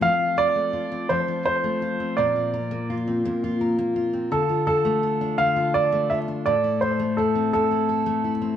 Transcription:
0.00 1.09 F3 medium
0.00 0.55 A3 soft
0.00 0.91 C4 soft
0.00 0.36 A4 soft
0.00 0.39 F5 medium
0.19 0.73 F4 soft
0.37 1.09 A4 medium
0.37 1.12 D5 medium
0.56 1.63 A3 soft
0.73 1.28 F4 soft
0.92 2.00 C4 soft
1.09 4.31 F3 medium
1.09 1.44 A4 soft
1.09 1.43 C5 medium
1.28 1.82 F4 medium
1.45 2.17 A4 medium
1.45 2.19 C5 medium
1.64 2.24 A3 soft
1.82 2.35 F4 soft
2.00 2.57 C4 soft
2.17 3.24 A#2 medium
2.17 2.52 A#4 soft
2.17 2.93 D5 medium
2.36 2.90 F4 soft
2.54 3.25 A#4 medium
2.71 3.77 A#3 soft
2.90 3.43 F4 soft
3.07 4.12 C4 soft
3.25 4.39 A#2 medium
3.25 3.60 A#4 medium
3.44 3.95 F4 medium
3.61 4.32 A#4 medium
3.79 4.39 A#3 medium
3.96 4.49 F4 soft
4.13 4.38 C4 soft
4.32 5.37 D3 medium
4.32 4.65 A4 medium
4.32 4.66 A4 soft
4.49 5.02 F4 soft
4.67 5.38 A4 medium
4.67 5.41 A4 medium
4.85 5.92 A3 medium
5.03 5.55 F4 medium
5.21 6.27 D4 soft
5.38 6.53 D3 medium
5.38 5.74 A4 medium
5.38 5.75 F5 medium
5.56 6.09 F4 soft
5.74 6.46 A4 medium
5.74 6.11 D5 medium
5.92 6.99 A3 medium
6.10 6.53 F4 soft
6.10 6.18 E5 medium
6.28 6.53 D4 soft
6.46 7.52 A2 medium
6.46 6.81 A4 medium
6.46 6.79 D5 medium
6.64 7.17 E4 soft
6.81 7.53 A4 medium
6.81 7.18 C5 medium
6.99 8.06 A3 medium
7.17 7.70 E4 soft
7.17 7.50 A4 medium
7.35 8.41 C4 soft
7.53 8.56 A2 medium
7.53 8.30 A4 medium
7.53 7.88 A4 medium
7.71 8.23 E4 soft
7.89 8.56 A4 medium
8.06 8.56 A3 soft
8.24 8.56 E4 soft
8.42 8.56 C4 soft

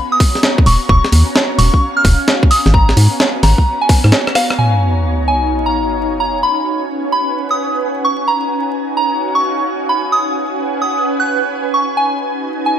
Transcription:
0.00 0.89 B3 medium
0.00 7.06 F#4 medium
0.00 1.55 C#5 medium
0.00 1.55 A#5 medium
0.12 0.30 D#6 medium
0.20 kick loud
0.20 open hi-hat loud
0.35 snare soft
0.43 snare loud
0.58 kick loud
0.66 0.77 D#1 loud
0.66 0.82 C#6 medium
0.66 open hi-hat medium
0.89 1.00 D#1 loud
0.89 3.19 C#4 medium
0.89 1.10 C#6 loud
0.89 kick loud
1.04 snare medium
1.12 1.23 D#2 loud
1.12 open hi-hat loud
1.30 3.37 F5 medium
1.36 snare loud
1.58 1.69 D#1 medium
1.58 1.79 C#6 loud
1.58 open hi-hat medium
1.63 3.37 G#5 medium
1.74 kick medium
1.97 2.15 F6 medium
2.05 2.16 D#1 medium
2.05 kick medium
2.05 open hi-hat loud
2.28 snare loud
2.43 kick loud
2.51 4.58 B3 medium
2.51 2.67 D#6 medium
2.51 open hi-hat loud
2.66 2.93 G#1 medium
2.66 snare medium
2.71 7.06 C#5 medium
2.71 2.94 A#5 medium
2.71 kick loud
2.89 snare medium
2.97 3.08 G#2 medium
2.97 open hi-hat loud
3.17 5.25 A#5 medium
3.17 snare loud
3.43 3.54 G#1 medium
3.43 3.64 A#5 loud
3.43 snare medium
3.43 open hi-hat medium
3.58 kick medium
3.81 3.99 G#5 medium
3.89 kick loud
3.89 cross-stick medium
3.89 open hi-hat loud
4.04 4.12 G#2 medium
4.04 cross-stick medium
4.12 cross-stick medium
4.12 snare loud
4.27 cross-stick medium
4.35 4.51 F5 medium
4.35 cross-stick medium
4.35 open hi-hat loud
4.50 cross-stick medium
4.58 6.99 D#4 medium
4.58 4.79 G#5 medium
4.58 sub drop medium
5.25 6.20 F5 medium
5.25 5.48 G#5 medium
5.32 12.79 G#5 medium
5.66 5.84 A#5 medium
6.20 8.94 C#4 medium
6.20 6.36 A#5 medium
6.43 6.63 B5 medium
6.61 8.28 B4 medium
7.08 8.28 F#5 medium
7.08 7.33 B5 medium
7.51 7.68 D#6 medium
8.05 8.21 C#6 medium
8.28 10.75 D#4 medium
8.28 8.48 A#5 medium
8.54 10.75 F#4 medium
8.74 10.75 C#5 medium
8.97 9.17 A#5 medium
9.02 9.89 F5 medium
9.35 9.53 C#6 medium
9.89 12.63 C#4 medium
9.89 10.05 B5 medium
10.10 11.97 B4 medium
10.10 11.97 F#5 medium
10.10 10.33 D#6 medium
10.82 11.02 D#6 medium
11.20 11.38 F#6 medium
11.74 11.90 C#6 medium
11.97 12.79 D#4 medium
11.97 12.17 G#5 medium
12.15 12.79 F#4 medium
12.42 12.79 C#5 medium
12.66 12.79 G#5 medium
12.71 12.79 F5 medium

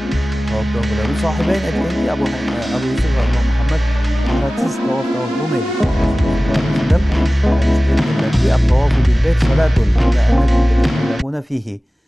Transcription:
0.00 4.40 G#3 medium
0.00 0.11 C#4 medium
0.00 0.13 F4 medium
0.11 2.94 C#2 medium
0.11 ride medium
0.11 riser medium
0.32 ride soft
0.47 ride medium
0.83 ride medium
1.05 snare soft
1.19 ride medium
1.39 1.51 G#3 medium
1.39 1.51 B3 medium
1.39 1.52 C#4 medium
1.39 snare soft
1.43 1.53 E4 medium
1.54 ride medium
1.72 2.94 G#3 medium
1.72 2.96 B3 medium
1.78 2.97 C#4 medium
1.78 2.99 E4 medium
1.90 ride medium
2.26 ride medium
2.48 snare medium
2.62 open hi-hat medium
2.83 ride soft
2.98 4.40 A#1 medium
2.98 ride medium
3.20 snare soft
3.33 ride medium
3.69 ride medium
4.04 ride medium
4.24 4.36 A#3 medium
4.24 4.37 C4 medium
4.24 4.38 C#4 medium
4.24 snare soft
4.29 4.39 F4 medium
4.58 5.80 A#3 medium
4.58 5.81 C4 medium
4.64 5.83 C#4 medium
4.64 5.84 F4 medium
5.80 6.15 C#2 medium
5.80 6.89 G#3 medium
5.80 6.90 B3 medium
5.80 kick medium
5.80 ride medium
5.80 impact medium
5.86 6.92 C#4 medium
5.86 6.93 E4 loud
6.04 ride soft
6.18 kick loud
6.18 ride medium
6.54 snare loud
6.54 ride medium
6.76 snare medium
6.90 7.94 C#2 loud
6.90 kick medium
6.90 ride medium
7.10 7.22 G#3 medium
7.10 7.23 B3 medium
7.10 7.24 C#4 medium
7.10 snare soft
7.14 7.24 E4 medium
7.25 ride medium
7.43 8.65 G#3 medium
7.43 8.67 B3 medium
7.49 8.68 C#4 medium
7.49 8.70 E4 medium
7.62 ride medium
7.97 snare loud
7.97 ride loud
8.19 snare medium
8.33 9.73 A#1 loud
8.33 open hi-hat medium
8.54 ride soft
8.69 kick loud
8.69 ride medium
8.91 snare soft
9.05 kick loud
9.05 ride medium
9.40 snare loud
9.40 ride medium
9.76 10.80 A#1 medium
9.76 kick medium
9.76 ride medium
9.95 10.08 A#3 medium
9.95 10.09 C4 medium
9.95 10.09 C#4 medium
9.95 snare soft
10.00 10.10 F4 medium
10.12 ride medium
10.29 11.22 A#3 medium
10.29 11.22 C4 medium
10.35 11.22 C#4 medium
10.35 11.22 F4 loud
10.48 ride medium
10.84 snare loud
10.84 ride medium
11.19 ride medium

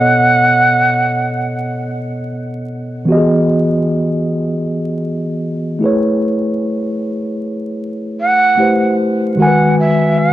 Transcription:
0.00 3.01 B2 medium
0.00 3.02 B3 medium
0.00 3.03 A4 medium
0.00 3.04 C#5 medium
0.00 3.05 D#5 medium
0.00 1.84 F#5 loud
3.05 5.78 E3 medium
3.05 5.79 B3 medium
3.05 5.80 F#4 medium
3.11 3.17 G4 medium
3.11 5.82 D#5 medium
3.17 5.81 G#4 medium
5.79 8.53 A3 medium
5.79 8.54 E4 medium
5.79 8.55 G#4 medium
5.84 8.56 B4 medium
5.84 8.57 C#5 medium
8.20 8.95 F#5 loud
8.57 9.37 A3 medium
8.57 9.38 E4 medium
8.57 9.38 G4 medium
8.57 9.38 B4 medium
8.57 9.39 C5 medium
9.36 10.33 D#3 medium
9.36 10.33 G#3 medium
9.36 10.33 F#4 medium
9.40 9.48 A#4 medium
9.40 9.76 F#5 medium
9.40 10.33 G#5 medium
9.47 10.33 B4 medium
9.79 10.20 E5 medium
10.18 10.33 F#5 loud

